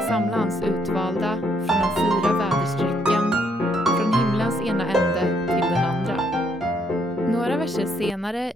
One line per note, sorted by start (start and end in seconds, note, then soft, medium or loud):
0.07 0.34 A2 medium
0.07 0.88 F5 medium
0.35 0.55 F3 soft
0.35 0.55 C4 soft
0.35 0.55 A4 medium
0.62 0.82 F3 soft
0.62 0.82 C4 medium
0.62 0.82 A4 medium
0.88 1.08 F3 medium
0.88 1.08 C4 medium
0.88 1.08 A4 medium
1.15 1.35 F3 soft
1.15 1.35 C4 medium
1.15 1.36 A4 medium
1.42 1.62 F3 medium
1.42 1.62 C4 medium
1.42 1.62 A4 medium
1.69 1.96 F2 medium
1.69 1.83 A5 loud
1.83 1.97 C6 loud
1.96 2.16 F3 medium
1.96 2.16 C4 medium
1.96 2.16 A4 medium
1.96 2.10 A#5 loud
2.11 2.24 C6 medium
2.23 2.43 F3 medium
2.23 2.44 C4 medium
2.23 2.44 A4 medium
2.23 2.48 D6 loud
2.51 2.78 C#3 medium
2.51 3.05 C#6 loud
2.78 2.98 F3 medium
2.78 2.98 C#4 medium
2.78 2.99 G#4 medium
3.06 3.25 F3 medium
3.06 3.25 C#4 medium
3.06 3.26 G#4 medium
3.06 3.32 D#6 loud
3.32 3.58 A#2 medium
3.32 3.73 F6 loud
3.60 3.79 F3 medium
3.60 3.79 C#4 medium
3.60 3.79 A#4 medium
3.74 3.87 E6 loud
3.86 4.06 F3 medium
3.86 4.06 C#4 medium
3.86 4.06 A#4 medium
3.86 4.13 C#6 loud
4.13 4.39 C3 medium
4.13 4.62 C6 loud
4.40 4.59 E3 medium
4.40 4.60 C4 medium
4.40 4.60 A#4 medium
4.68 4.87 E3 medium
4.68 4.87 C4 medium
4.68 4.88 A#4 medium
4.94 5.22 F2 medium
4.94 5.50 C5 loud
5.21 5.42 F3 medium
5.21 5.42 C4 medium
5.21 5.42 A4 medium
5.48 5.69 F3 medium
5.48 5.69 C4 medium
5.48 5.69 A4 medium
5.48 5.63 F5 medium
5.62 5.77 A5 medium
5.75 6.03 C3 medium
5.75 6.14 G5 loud
6.04 6.25 E3 soft
6.04 6.25 C4 soft
6.04 6.26 A#4 medium
6.18 6.33 A5 medium
6.32 6.53 E3 soft
6.32 6.53 C4 soft
6.32 6.54 A#4 medium
6.32 6.50 G5 medium
6.61 6.89 F2 medium
6.61 7.97 F5 medium
6.89 7.09 F3 soft
6.89 7.10 C4 soft
6.89 7.10 A4 medium
7.17 7.37 F3 soft
7.17 7.38 C4 soft
7.17 7.38 A4 medium
7.46 7.66 F3 soft
7.46 7.66 C4 soft
7.46 7.67 A4 soft
7.74 7.94 F3 soft
7.74 7.94 C4 soft
7.74 7.95 A4 soft
8.02 8.10 F3 soft
8.02 8.10 C4 soft
8.02 8.10 A4 soft